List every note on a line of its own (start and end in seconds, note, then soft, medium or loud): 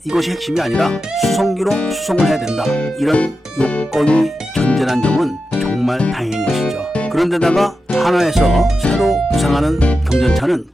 0.09 0.53 A#4 medium
0.56 1.03 D5 medium
0.74 0.95 D#3 medium
0.74 0.95 G3 medium
0.74 0.96 A#3 medium
0.74 0.96 D4 medium
0.74 0.96 G4 medium
1.03 1.48 F5 medium
1.22 1.33 D#3 medium
1.22 1.33 G3 medium
1.22 1.34 A#3 medium
1.22 1.34 D4 medium
1.22 1.34 G4 medium
1.69 1.91 D#3 medium
1.69 1.91 G3 medium
1.69 1.91 A#3 medium
1.69 1.91 D4 medium
1.69 1.92 G4 medium
1.69 2.19 D#5 medium
2.18 2.29 D#3 medium
2.18 2.29 G3 medium
2.18 2.29 A#3 medium
2.18 2.29 D4 medium
2.18 2.29 G4 medium
2.18 2.46 F5 medium
2.47 2.65 D#5 medium
2.65 2.86 D3 medium
2.65 2.87 A3 medium
2.65 2.87 C4 medium
2.65 2.87 F#4 medium
2.65 2.87 A4 medium
2.65 3.09 C5 medium
3.12 3.24 D3 medium
3.12 3.24 A3 medium
3.12 3.24 C4 medium
3.12 3.24 F#4 medium
3.12 3.24 A4 medium
3.45 3.93 D5 medium
3.59 3.81 D3 medium
3.59 3.81 A3 medium
3.59 3.82 C4 medium
3.59 3.82 F#4 medium
3.59 3.82 A4 medium
3.93 4.40 D#5 medium
4.07 4.19 D3 medium
4.07 4.19 A3 medium
4.07 4.19 C4 medium
4.07 4.19 F#4 medium
4.07 4.19 A4 medium
4.40 4.88 G5 medium
4.55 4.77 D#3 medium
4.55 4.77 G3 medium
4.55 4.77 A#3 medium
4.55 4.77 D4 medium
4.55 4.77 G4 medium
4.89 5.53 A5 medium
5.03 5.14 D#3 medium
5.03 5.15 G3 medium
5.03 5.15 A#3 medium
5.03 5.15 D4 medium
5.03 5.15 G4 medium
5.51 5.72 D#3 medium
5.51 5.73 G3 medium
5.51 5.73 A#3 medium
5.51 5.73 D4 medium
5.51 5.73 G4 medium
5.51 5.96 G5 medium
5.99 6.10 D#3 medium
5.99 6.10 G3 medium
5.99 6.11 A#3 medium
5.99 6.11 D4 medium
5.99 6.11 G4 medium
6.32 6.47 F5 medium
6.47 6.68 D3 medium
6.47 6.68 A3 medium
6.47 6.68 C4 medium
6.47 6.68 F#4 medium
6.47 6.68 A4 medium
6.47 7.21 D#5 medium
6.95 7.06 D3 medium
6.95 7.06 A3 medium
6.95 7.06 C4 medium
6.95 7.06 F#4 medium
6.95 7.06 A4 medium
7.41 7.62 D3 medium
7.41 7.63 A3 medium
7.41 7.63 C4 medium
7.41 7.63 F#4 medium
7.41 7.63 A4 medium
7.89 8.00 D3 medium
7.89 8.00 A3 medium
7.89 8.01 C4 medium
7.89 8.01 F#4 medium
7.89 8.01 A4 medium
7.89 8.22 C5 medium
8.20 8.36 D#5 medium
8.35 8.74 G1 medium
8.35 8.58 D3 medium
8.35 8.58 F3 medium
8.35 8.58 A#3 medium
8.35 8.58 D4 medium
8.35 8.58 G4 medium
8.35 8.67 F5 loud
8.70 8.85 D#5 medium
8.83 9.24 A#1 medium
8.83 8.95 D3 medium
8.83 8.95 F3 medium
8.83 8.95 A#3 medium
8.83 8.96 D4 medium
8.83 8.96 G4 medium
8.87 9.34 F5 medium
9.30 9.71 C2 medium
9.30 9.53 D3 medium
9.30 9.53 F3 medium
9.30 9.54 A#3 medium
9.30 9.54 D4 medium
9.30 9.54 G4 medium
9.30 9.77 A#4 medium
9.78 10.19 D2 medium
9.78 9.91 D3 medium
9.78 9.91 F3 medium
9.78 9.92 A#3 medium
9.78 9.92 D4 medium
9.78 9.92 G4 medium
10.11 10.39 C5 medium
10.26 10.39 D#2 medium
10.26 10.39 D#3 medium
10.26 10.39 G3 medium
10.26 10.39 C4 medium
10.26 10.39 G4 medium
10.26 10.39 A#4 medium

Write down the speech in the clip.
이것이 핵심이 아니라 수송기로 수송을 해야 된다. 이런 요건이 전제란 점은 정말 다행인 것이죠. 그런데다가 한화에서 새로 구상하는 경전차는